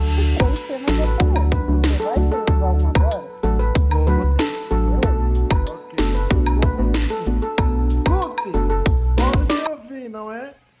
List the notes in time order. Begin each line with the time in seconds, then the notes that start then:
Already playing: D2 F#3 A3 D4 F#4
0.24 cabasa
0.40 A1 B4, kick, high woodblock
0.56 closed hi-hat
0.88 A1 F#3 A3 D4 F#4 A4, snare, cabasa
1.04 B4
1.20 D2 F#3 A3 D4 F#4, kick, closed hi-hat
1.36 high woodblock
1.52 B4, kick, cabasa
1.67 C#2 F#3 A3 D4 F#4
1.84 snare, closed hi-hat
2.00 A4
2.15 C#2 F#3 A3 D4 F#4, cabasa
2.32 A4
2.47 D2 F#3 A3 D4 F#4 A4, kick, closed hi-hat
2.79 cabasa
2.95 D2 B4, kick, high woodblock
3.11 closed hi-hat
3.43 A1 F#3 A3 D4 F#4 A4, cabasa
3.59 B4
3.75 D2, kick, closed hi-hat
3.91 high woodblock
4.07 F#3 A3 D4 F#4 B4, cabasa
4.23 C#2
4.39 A4, snare, closed hi-hat
4.71 A1 F#3 A3 D4 F#4 A4, cabasa
5.03 B1 A3 B3 D4 F#4 A4, kick, closed hi-hat
5.35 cabasa
5.51 G1 B4, kick, high woodblock
5.67 closed hi-hat
5.98 F#1 A3 B3 D4 F#4 A4, snare, cabasa
6.15 B4
6.30 B1 A3 B3 D4 F#4, kick, closed hi-hat
6.46 high woodblock
6.62 B4, kick, cabasa
6.78 A1 A3 B3 D4 F#4
6.94 snare, closed hi-hat
7.10 A4
7.26 A1 A3 B3 D4 F#4, cabasa
7.42 A4
7.58 B1 A3 B3 D4 F#4 A4, kick, closed hi-hat, high woodblock
7.90 cabasa
8.06 B1 B4, kick, high woodblock
8.22 closed hi-hat
8.38 high woodblock
8.54 F#1 A3 B3 D4 F#4 A4, cabasa
8.70 A4
8.86 B1, kick, closed hi-hat
9.17 A3 B3 D4 F#4 B4, snare, cabasa
9.33 A1, kick
9.50 D5, snare, closed hi-hat